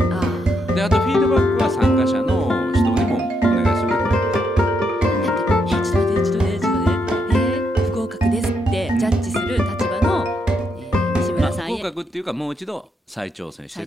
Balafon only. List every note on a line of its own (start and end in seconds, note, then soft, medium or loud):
0.00 0.46 F3 medium
0.00 0.10 F4 medium
0.00 0.67 C5 medium
0.23 0.92 F4 medium
0.46 1.15 D5 medium
0.68 1.15 F3 medium
0.68 1.37 C5 medium
1.15 1.61 C4 medium
1.61 2.27 A4 medium
1.84 2.29 C4 medium
2.28 2.74 A4 medium
2.74 3.20 A#3 medium
2.74 2.96 A5 medium
2.85 3.07 G5 medium
2.96 3.18 F5 medium
3.08 3.29 D#5 medium
3.19 3.41 F5 medium
3.30 3.52 D#5 medium
3.42 3.88 A#3 medium
3.42 3.63 D5 medium
3.53 3.75 C5 medium
3.65 3.87 D5 medium
3.76 3.98 D#5 medium
3.89 4.34 F4 medium
3.89 4.10 D5 medium
4.00 4.21 C5 medium
4.11 4.32 A#4 medium
4.22 4.44 A4 medium
4.33 4.55 G4 medium
4.45 4.66 A4 medium
4.57 4.88 F4 medium
4.57 4.78 A#4 medium
4.67 4.89 A4 medium
4.79 5.00 G4 medium
4.89 5.11 F4 medium
5.01 5.23 D#4 medium
5.01 5.47 D5 medium
5.12 5.34 D4 medium
5.24 5.46 D#4 medium
5.36 5.57 F4 medium
5.47 5.93 F3 medium
5.47 6.15 C5 medium
5.70 6.39 F4 medium
5.93 6.61 D5 medium
6.16 6.62 F3 medium
6.16 6.84 C5 medium
6.62 7.07 C4 medium
7.07 7.74 A4 medium
7.31 7.76 C4 medium
7.53 8.21 C5 medium
7.75 8.21 A4 medium
8.21 8.67 A#3 medium
8.21 8.89 F5 medium
8.44 9.12 A#4 medium
8.66 9.35 G5 medium
8.89 9.35 A#3 medium
9.34 9.80 F4 medium
9.80 10.46 D5 medium
10.03 10.48 F4 medium
10.26 10.94 F5 medium
10.47 10.93 D5 medium
10.93 11.39 F3 medium
10.93 11.60 C5 medium
11.15 11.61 F4 medium
11.38 11.61 D5 medium